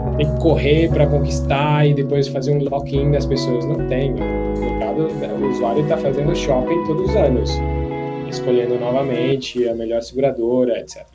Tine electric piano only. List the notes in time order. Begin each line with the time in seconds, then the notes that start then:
Already playing: G#5
0.04 C3 A3 F#4 D5
0.14 D#5
0.89 C#3 B3 E4 C#5
2.94 C#3 B3 E4 C#5
4.18 G#3 D#4 F#4 B4
5.40 G#3 D#4 F#4 B4
6.25 G#3 D#4 F#4 B4
7.05 C#3 C#4 E4 B4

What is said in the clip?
tem que correr para conquistar e depois fazer um lock-in das pessoas. Não tem. O mercado, né, o usuário está fazendo shopping todos os anos, escolhendo novamente a melhor seguradora, etc.